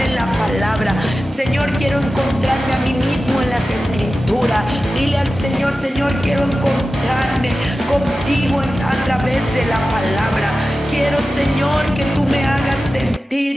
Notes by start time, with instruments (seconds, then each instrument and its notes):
0.06 picked electric bass B0, distorted electric guitar B1 F#2, kick
0.20 picked electric bass B0, distorted electric guitar B1 F#2, kick, crash
0.34 picked electric bass A1, distorted electric guitar A2 E3, kick
0.48 picked electric bass B0, distorted electric guitar B1 F#2, kick, crash
0.76 picked electric bass B0, distorted electric guitar B1 F#2, kick, crash
0.90 picked electric bass B0, distorted electric guitar B1 F#2, kick
1.03 picked electric bass B0, distorted electric guitar B1 F#2, snare, crash
1.32 crash
1.46 picked electric bass B0, distorted electric guitar B1 F#2, kick
1.60 picked electric bass B0, distorted electric guitar B1 F#2, kick, crash
1.74 picked electric bass B0, distorted electric guitar B1 F#2, kick
1.88 picked electric bass B0, distorted electric guitar B1 F#2, kick, crash
2.02 picked electric bass B0, distorted electric guitar B1 F#2, kick
2.16 picked electric bass B0, distorted electric guitar B1 F#2, snare, crash
2.30 picked electric bass B0, distorted electric guitar B1 F#2, kick
2.43 picked electric bass C#1, distorted electric guitar C#2 G#2 C#3, kick, crash
2.72 picked electric bass B0, distorted electric guitar B1 F#2, kick, crash
2.85 picked electric bass B0, distorted electric guitar B1, kick
2.89 distorted electric guitar B1 F#2
3.00 picked electric bass A1, distorted electric guitar A2 E3, kick, crash
3.14 picked electric bass B0, distorted electric guitar B1 F#2, kick
3.27 picked electric bass E1, distorted electric guitar E2 B2, snare, crash
3.43 picked electric bass B0, distorted electric guitar B1 F#2, kick
3.56 picked electric bass B0, distorted electric guitar B1 F#2, kick, crash
3.71 picked electric bass D1, distorted electric guitar D2 A2, kick
3.84 picked electric bass B0, distorted electric guitar B1 F#2, kick, crash
3.99 picked electric bass B0, distorted electric guitar B1 F#2, kick
4.13 picked electric bass B0, distorted electric guitar B1 F#2, kick, crash
4.27 picked electric bass B0, distorted electric guitar B1 F#2, kick
4.41 picked electric bass B0, distorted electric guitar B1 F#2, snare, crash
4.55 picked electric bass B0, distorted electric guitar B1 F#2, kick
4.69 picked electric bass B0, distorted electric guitar B1 F#2, kick, crash
4.84 picked electric bass A1, distorted electric guitar A2 E3, kick
4.97 picked electric bass B0, distorted electric guitar B1 F#2, kick, crash
5.25 picked electric bass B0, distorted electric guitar B1 F#2, kick, crash
5.40 picked electric bass B0, distorted electric guitar B1 F#2, kick
5.53 picked electric bass B0, distorted electric guitar B1 F#2, snare, crash
5.81 crash
5.96 picked electric bass B0, distorted electric guitar B1 F#2, kick
6.09 picked electric bass B0, distorted electric guitar B1 F#2, kick, crash
6.23 picked electric bass B0, distorted electric guitar B1 F#2, kick
6.38 picked electric bass B0, distorted electric guitar B1 F#2, kick, crash
6.52 picked electric bass B0, distorted electric guitar B1 F#2, kick
6.66 picked electric bass B0, distorted electric guitar B1 F#2, snare, crash
6.79 picked electric bass B0, distorted electric guitar B1 F#2, kick
6.94 picked electric bass C#1, distorted electric guitar C#2 G#2 C#3, kick, crash
7.21 picked electric bass B0, distorted electric guitar B1 F#2, kick, crash
7.36 picked electric bass B0, distorted electric guitar B1 F#2, kick
7.50 picked electric bass A1, distorted electric guitar A2 E3, kick, crash
7.65 picked electric bass B0, distorted electric guitar B1 F#2, kick
7.79 picked electric bass E1, distorted electric guitar E2 B2, snare, crash
7.93 picked electric bass B0, distorted electric guitar B1 F#2, kick
8.05 picked electric bass B0, distorted electric guitar B1 F#2, kick, crash
8.09 distorted electric guitar B1 F#2
8.19 picked electric bass D1, distorted electric guitar D2 A2, kick
8.24 distorted electric guitar D2 A2
8.34 picked electric bass B0, distorted electric guitar B1 F#2, kick, crash
8.39 distorted electric guitar B1 F#2
8.49 picked electric bass B0, distorted electric guitar B1 F#2, kick
8.63 picked electric bass B0, distorted electric guitar B1 F#2, kick, crash
8.77 picked electric bass B0, distorted electric guitar B1 F#2, kick
8.92 picked electric bass B0, distorted electric guitar B1 F#2, snare, crash
9.05 picked electric bass B0, distorted electric guitar B1 F#2, kick
9.20 picked electric bass B0, distorted electric guitar B1 F#2, kick, crash
9.34 picked electric bass A1, distorted electric guitar A2 E3, kick
9.47 picked electric bass A1, distorted electric guitar A2 E3, kick, crash
9.62 picked electric bass B0, distorted electric guitar B1 F#2, kick
9.76 picked electric bass F#1, distorted electric guitar F#2 C#3, kick, crash
9.90 picked electric bass G1, distorted electric guitar G2 D3 G3, kick
10.04 snare, crash
10.18 picked electric bass B0, distorted electric guitar B1 F#2, kick
10.32 picked electric bass D1, distorted electric guitar D2 A2 D3, kick, crash
10.61 crash
10.90 crash
11.16 picked electric bass B0, distorted electric guitar B1 F#2 B2, snare, crash
11.45 picked electric bass G1, distorted electric guitar G2 D3 G3, kick, crash
11.72 picked electric bass B0, distorted electric guitar B1 F#2, kick, crash
11.87 picked electric bass B0, distorted electric guitar B1 F#2, kick
12.00 picked electric bass A1, distorted electric guitar A2 E3, kick, crash
12.15 picked electric bass B0, distorted electric guitar B1 F#2, kick
12.28 picked electric bass E1, distorted electric guitar E2 B2, snare, crash
12.42 picked electric bass B0, distorted electric guitar B1 F#2, kick
12.58 picked electric bass B0, distorted electric guitar B1 F#2, kick, crash
12.71 picked electric bass D1, distorted electric guitar D2 A2, kick
12.86 picked electric bass B0, distorted electric guitar B1 F#2, kick, crash
13.00 picked electric bass B0, distorted electric guitar B1 F#2, kick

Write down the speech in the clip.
en la palabra. Señor, quiero encontrarme a mí mismo en las escrituras. Dile al Señor, Señor, quiero contigo a través de la palabra. Quiero, Señor, que tú me hagas sentir